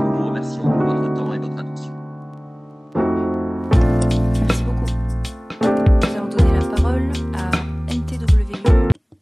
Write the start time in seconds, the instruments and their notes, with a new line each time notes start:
Already playing: felt piano C#3 A#3 D#4 E4 G4
0.64 felt piano D3 A3
0.69 felt piano C4 D#4
0.74 felt piano F4
0.80 felt piano F#4
2.95 felt piano F2 A3 C4 D#4
2.99 felt piano F#4
3.71 upright bass A#1, felt piano A3 C4 C#4, kick, closed hi-hat, shaker
3.76 felt piano F4
3.81 felt piano D4
4.10 closed hi-hat, shaker
4.34 closed hi-hat, shaker
4.49 cross-stick, closed hi-hat, shaker
4.86 closed hi-hat, shaker
5.09 shaker
5.25 closed hi-hat, shaker
5.50 cross-stick
5.61 felt piano A3 C4 D4, closed hi-hat, shaker
5.66 felt piano G4
5.86 kick
6.02 cross-stick, closed hi-hat, shaker
6.37 upright bass D#2, felt piano A#3 C4 F4, kick, closed hi-hat, shaker
6.42 felt piano G4
6.61 closed hi-hat, shaker
6.76 upright bass D#2, closed hi-hat, shaker
7.13 closed hi-hat, shaker
7.37 closed hi-hat, shaker
7.52 cross-stick, closed hi-hat, shaker
7.89 closed hi-hat, shaker
8.12 shaker
8.28 kick, closed hi-hat, shaker
8.54 cross-stick
8.64 felt piano A#3 C4 F4, kick, closed hi-hat, shaker
8.69 felt piano A4